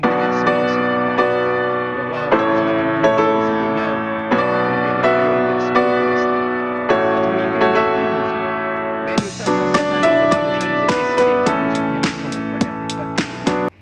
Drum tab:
CC |--------|--------|--------|--------|
HH |--------|--------|--------|--------|
SD |--------|--------|--------|--------|
BD |--------|--------|--------|--------|

CC |x-------|--------|
HH |xxxxxxxx|xxxxxxxx|
SD |--o---oo|--o---oo|
BD |o-o-o-o-|o-o-o-oo|